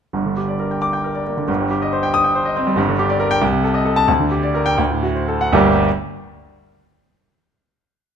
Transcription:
0.13 G1 G2
0.25 D3
0.37 G4
0.48 D5
0.60 A#4
0.71 G5
0.82 D6
0.93 G5
1.04 A#4
1.15 D5
1.26 A#3
1.37 D3
1.48 G1 G2
1.60 G3
1.71 G4
1.82 D#5
1.93 C5
2.03 G5
2.14 D#6
2.24 G5
2.35 C5
2.45 D#5
2.56 C4
2.67 G3
2.76 G1 G2
2.89 D3
2.99 G4
3.10 D5
3.20 A#4
3.31 G5
3.41 C2
3.52 C3
3.63 A4
3.74 D#5
3.85 A4
3.96 A5
4.08 D2
4.20 D3
4.31 G4
4.43 D5
4.55 A#4
4.66 G5
4.78 D2
4.90 A2
5.03 F#4
5.15 C5
5.28 A4
5.41 F#5
5.52 G1 D2 G3 A#3 D4 G4

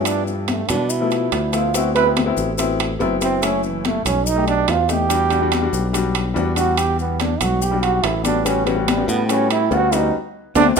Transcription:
Already playing: G2 F3 A3 B3 E4
0.05 D4, high conga, high timbale, maracas
0.26 F3, high conga, maracas
0.48 A3, high conga, high timbale, low timbale, maracas
0.68 B2 D4, low conga, high timbale, maracas
0.90 E4, high conga, maracas
1.00 F3 A3 B3 E4
1.11 high conga, high timbale, maracas
1.32 D2, high conga, high timbale, low timbale, maracas
1.52 F3 A3 B3 E4 F4, high timbale, maracas
1.74 F#3 B3 C4 E4 F#4, high conga, high timbale, maracas
1.94 F#3 B3 C4 E4 B4, high conga, high timbale, maracas
2.05 F#3 B3 C4 E4
2.16 high conga, high timbale, low timbale, maracas
2.26 F#3 B3 C4 E4
2.37 A1, high conga, maracas
2.57 F#3 B3 C4 E4, high conga, high timbale, maracas
2.80 high conga, high timbale, maracas
2.99 F#1 F#3 B3 C4 E4, high conga, low timbale, maracas
3.21 F#3 B3 C4 E4, high conga, high timbale, maracas
3.42 A3 C#4 E4, high conga, high timbale, maracas
3.63 E3, high conga, maracas
3.85 A3, high conga, high timbale, low timbale, maracas
4.05 B1 C#4, low conga, high timbale, maracas
4.27 D#4, high conga, maracas
4.36 A3 D#4 G4
4.47 D4, high conga, high timbale, maracas
4.68 E2 F4, high conga, high timbale, low timbale, maracas
4.89 A3 D#4 G4, high conga, high timbale, maracas
5.09 G3 D4 F#4, high conga, high timbale, maracas
5.30 G3 D4 F#4, high conga, high timbale, maracas
5.41 G3 D4 F#4
5.52 high conga, high timbale, low timbale, maracas
5.61 G3 D4 F#4
5.73 B1, high conga, maracas
5.93 G3 D4 F#4, high conga, high timbale, maracas
6.15 high conga, high timbale, maracas
6.34 E2 G3 D4 F#4, high conga, low timbale, maracas
6.55 G3 D4 F#4, high conga, high timbale, maracas
6.77 G4, high conga, high timbale, maracas
6.99 B3, high conga, maracas
7.20 D4, high conga, high timbale, low timbale, maracas
7.41 B1 F#4, low conga, high timbale, maracas
7.62 G4, high conga, maracas
7.71 G3 D4 F#4
7.82 F#4, high conga, high timbale, maracas
8.03 A1 E4, high conga, high timbale, low timbale, maracas
8.24 G3 D4 F#4, high conga, high timbale, maracas
8.45 G3 B3 C#4 F#4, high conga, high timbale, maracas
8.66 E3 G3 B3 C#4 F#4, high conga, high timbale, maracas
8.76 G3 B3 C#4 F#4
8.88 G3, high conga, high timbale, low timbale, maracas
8.97 G3 B3 C#4 F#4
9.08 A2 B3, high conga, maracas
9.28 G3 B3 C#4 F#4, high conga, high timbale, maracas
9.51 E4, high conga, high timbale, maracas
9.70 D2 G3 B3 C#4 F#4, high conga, low timbale, maracas
9.92 G3 B3 C#4 D#4 F#4, high conga, high timbale, maracas
10.55 D2 A3 C4 D4, high conga, high timbale, maracas

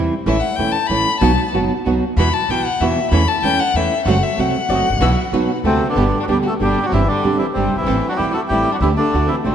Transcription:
Already playing: C3 E3 G3 C4 E4
0.26 A1 E3 A3 C#4 E4 E5
0.41 F#5
0.56 E1 E3 A3 C#4 E4 G5
0.60 E4
0.72 A5
0.87 A1 E3 A3 C#4 E4 B5
0.91 E4
1.21 B1 B2 F#3 B3 D#4 F#4 A5
1.53 F#1 B2 F#3 B3 D#4 F#4
1.85 B1 B2 F#3 B3 D#4 F#4
2.17 E2 B2 E3 B3 E4 F#4 B5
2.33 A5
2.49 B1 B2 E3 B3 E4 F#4 G5
2.65 F#5
2.80 E2 B2 E3 B3 E4 F#4 E5
3.11 E2 E3 A3 C#4 E4 A4 B5
3.28 A5
3.40 E2 C#4 E4 A4 G5 A5
3.44 E3 A3 C#4 E4
3.60 F#5
3.74 E2 E3 A3 C#4 E4 A4 E5
4.06 F#1 F#3 A3 C4 F#4 A4 F#5
4.23 E5
4.37 C2 F#3 A3 C4 F#4 A4 F#5
4.69 F#1 F#3 A3 C4 F#4 A4 D#5
4.90 G#1 A1
4.97 A#1 B1 B3
5.01 B2 E3 B3 E4 F#4 E5
5.32 B1 B2 F#3 B3 D#4 F#4 B4
5.64 D2 C3 D3 A3 C4 D4 F#4
5.89 D3 B3 D4
5.96 G1 B2 D3 G3 B3 D4 G4
6.20 F#3 D4 F#4
6.28 D2 B2 D3 G3 B3 D4 G4
6.32 G3
6.43 F#4
6.47 A3 A4
6.60 G1 B2 D3 G3 B3 D4 G4
6.83 D4 F#4
6.88 F#3 C4
6.92 G1 C3 E3 G3 C4 D4 E4 G4
7.07 D3 G3 D4
7.24 G1 C3 G3 C4 D4 G4
7.38 E3 C4 E4
7.54 G1 C3 G3 C4 D4 G4
7.58 G4
7.76 F#1 G1 E3 C4 E4
7.83 G#1 A1 E3 A3 C4 E4 A4
7.88 C4 E4
8.08 F#3 D4 F#4
8.16 E1 E3 G3 A3 C4 E4 G4 A4
8.32 A3 F#4 A4
8.48 A1 E3 G3 A3 C4 E4 G4 A4
8.52 E4
8.71 D4 F#4
8.77 D2 F#3
8.81 D3 E3 A3 D4 E4 G4
8.96 D3 A3 D4
9.13 D2 D3 A3 D4 F#4
9.27 C4 E4
9.32 E3
9.43 A1 D3 A3 C4 D4 F#4
9.48 C3

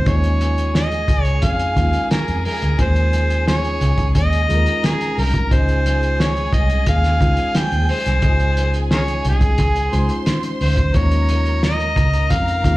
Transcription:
0.06 D#2 G#3 C#4 D#4 F4 G#4 C#5 G#5, kick, closed hi-hat
0.14 A#4
0.24 closed hi-hat
0.41 closed hi-hat, muted conga
0.58 closed hi-hat
0.75 D#5, snare, closed hi-hat, high conga
0.92 closed hi-hat
1.08 C#2, kick, closed hi-hat, low conga
1.24 C#5, closed hi-hat
1.42 F2 F5, kick, closed hi-hat, muted conga
1.60 closed hi-hat
1.76 D#2 G#3 C#4 D#4 F4 A#4, kick, closed hi-hat, muted conga
1.93 closed hi-hat
2.11 A#4, muted fingered electric bass stroke, snare, closed hi-hat, high conga
2.28 F2, closed hi-hat
2.45 A#4, open hi-hat, high conga
2.62 D2, closed hi-hat
2.78 D#2 G#3 C#4 D#4 F4 A#4 C5, kick, closed hi-hat
2.96 closed hi-hat
3.13 closed hi-hat, muted conga
3.30 closed hi-hat
3.48 C#5, snare, closed hi-hat, high conga
3.65 closed hi-hat
3.81 C#2, closed hi-hat, low conga
3.98 kick, closed hi-hat
4.15 D#2 D#5, kick, closed hi-hat
4.33 closed hi-hat
4.49 D#2 G#3 C#4 D#4 F4 G#4 A#4 A#5, closed hi-hat, muted conga
4.56 A#4
4.66 closed hi-hat
4.84 G#4, snare, closed hi-hat, high conga
5.01 closed hi-hat
5.18 C2 A#4, open hi-hat, high conga
5.34 kick, closed hi-hat
5.51 C#2 G#3 C#4 D#4 F4 G#4 A#4 C5 G#5, kick, closed hi-hat
5.58 D#5
5.69 closed hi-hat
5.86 closed hi-hat, muted conga
6.03 closed hi-hat
6.20 C#5, snare, closed hi-hat, high conga
6.37 closed hi-hat
6.53 C2 D#5, kick, closed hi-hat, low conga
6.70 closed hi-hat
6.86 D#2 F5, kick, closed hi-hat, muted conga
7.04 snare, closed hi-hat
7.20 C#2 G#3 C#4 D#4 F4 C5, kick, closed hi-hat, muted conga
7.37 closed hi-hat
7.55 G5, muted fingered electric bass stroke, snare, closed hi-hat, high conga
7.72 D#2, closed hi-hat
7.89 C5, open hi-hat, high conga
8.06 C2, snare, closed hi-hat
8.22 C#2 G#3 C#4 D#4 F4 D#5, kick, closed hi-hat
8.40 closed hi-hat
8.57 closed hi-hat, muted conga
8.74 closed hi-hat
8.91 G#4 A#4 C#5, snare, closed hi-hat, high conga
9.08 closed hi-hat
9.25 C2, closed hi-hat, low conga
9.29 G#4
9.41 kick, closed hi-hat
9.58 C#2, kick, closed hi-hat, muted conga
9.76 closed hi-hat
9.92 C#2 G#3 C#4 D#4 F4 C5 C6, closed hi-hat, muted conga
10.09 closed hi-hat
10.26 snare, closed hi-hat, high conga
10.43 closed hi-hat
10.61 D2 C5, open hi-hat, high conga
10.77 kick, closed hi-hat
10.94 D#2 G#3 C#4 D#4 F4 A#4 C#5 A#5, kick, closed hi-hat
11.11 closed hi-hat
11.29 closed hi-hat, muted conga
11.46 closed hi-hat
11.63 D#5, snare, closed hi-hat, high conga
11.80 closed hi-hat
11.96 C#2, kick, closed hi-hat, low conga
12.13 closed hi-hat
12.30 F2 F5, kick, closed hi-hat, muted conga
12.48 closed hi-hat
12.64 D#2 G#3 C#4 D#4 F4 G#4, kick, closed hi-hat, muted conga

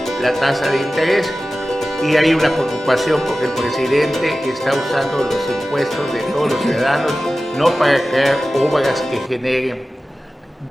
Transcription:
0.05 G3 D4 G4 B4
0.22 D4 G4 B4
0.34 G3 D4 G4 B4
0.52 D4 G4 B4
0.64 G3 D4 G4 B4
0.80 D4 G4 B4
0.92 G3 D4 G4 B4
1.10 D4 G4 B4
1.23 G3 D4 G4 B4
1.39 D4 G4 B4
1.51 G3 D4 G4 B4
1.69 D4 G4 B4
1.81 G3 D4 G4 B4
1.98 D4 G4 B4
2.11 G3 D4 G4 B4
2.27 D4 G4 B4
2.39 G3 D4 G4 B4
2.56 D4 G4 B4
2.68 G3 D4 G4 B4
2.85 D4 G4 B4
2.97 G3 D4 G4 B4
3.14 D4 G4 B4
3.26 G3 D4 G4 B4
3.43 D4 G4 B4
3.56 C3 E3 G3 C4 E4 C5
3.73 G3 C4 E4 C5
3.85 G3 C4 E4 C5
4.02 G3 C4 E4 C5
4.13 C3 E3 G3 C4 E4 C5
4.30 G3 C4 E4 C5
4.42 G3 C4 E4 C5
4.60 G3 C4 E4 C5
4.72 G3 D4 G4 B4
4.89 D4 G4 B4
5.01 G3 D4 G4 B4
5.18 D4 G4 B4
5.30 G3 D4 G4 B4
5.47 D4 G4 B4
5.60 G3 D4 G4 B4
5.78 D4 G4 B4
5.91 C3 E3 G3 C4 E4 C5
6.08 G3 C4 E4 C5
6.19 G3 C4 E4 C5
6.37 G3 C4 E4 C5
6.49 C3 E3 G3 C4 E4 C5
6.66 G3 C4 E4 C5
6.78 G3 C4 E4 C5
6.95 G3 C4 E4 C5
7.08 F3 A3 C4 F4 C5
7.24 C4 F4 C5
7.37 A3 C4 F4 C5
7.54 C4 F4 C5
7.65 F3 A3 C4 F4 C5
7.83 C4 F4 C5
7.96 A3 C4 F4 C5
8.12 C4 F4 C5
8.25 C3 E3 G3 C4 E4 C5
8.42 G3 C4 E4 C5
8.54 G3 C4 E4 C5
8.71 G3 C4 E4 C5
8.84 C3 E3 G3 C4 E4 C5
9.01 G3 C4 E4 C5
9.14 G3 C4 E4 C5

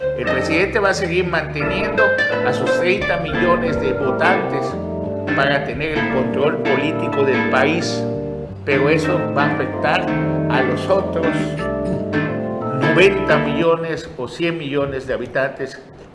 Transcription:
Already playing: D2 C5
0.24 F2 G3 C4 D4 D#4 A4 D#5
0.59 C2
0.81 C2
0.92 E2
1.27 D2
1.60 C2 G3 A#3 D4 E4 A4
1.83 C2
1.95 G2 C5
2.17 G2 D5
2.29 A2 F3 B3 D4 E4 A4 B4
2.62 B2
2.67 C5
2.97 D2
3.01 D5
3.28 C2 A#3
3.32 E3 G3 A#3 C4 E4 A4
3.66 G2 G3 D4 A#4
4.01 A2 C4 E4 G4
4.23 A#3 E4 A4
4.34 C3 A#3 E4 G4
4.69 F2 G3 A3 D#4
5.04 G2 G3 A3 D4
5.27 D#3 A3 D4
5.39 D#2
5.60 D#2
5.72 D2
5.85 C2
5.95 A2 A#3 E4 A4
6.05 C2 C4
6.10 G3 A#3 D4
6.19 A#2
6.31 G2
6.41 B2 G3 A#3 E4
6.65 A#3 E4 A4
6.76 A#2 D4 E4 A4
7.10 A2 D4 E4 A4
7.33 A#3 E4 A4
7.44 G2 G3 A#3 E4
7.75 C4
7.79 A#2 G3 A#3 D4
8.13 D2
8.49 G2
8.71 D#3 A3 D4
8.83 F2
9.04 C4 D#4 A4
9.17 A2
9.39 D#3 A3 D4 G4
9.51 G2 C4 D#4 G4
9.73 A3 C4 F4
9.85 E2
9.96 D#2
10.07 C2 D#3 A3
10.19 F2 G3 A3 D#4
10.54 G2 D#3 A3 C4 D4 D#4 G4
10.88 F2 G3 A3 D#4
11.22 D#2 D#3 A3 D4
11.57 C2 G3 A3 D4
11.91 G2 G3 A3 D#4
12.13 D#3 A3 D4
12.26 A2 A3 C4 F4
12.48 A2
12.60 A#2 C4 D#4 A4
12.82 A#2 A#3 E4 A4
12.94 C2 D4 E4 A4
13.29 D2 A#3 E4 A4

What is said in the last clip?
El presidente va a seguir manteniendo a sus 30 millones de votantes para tener el control político del país, pero eso va a afectar a los otros 90 millones o 100 millones de habitantes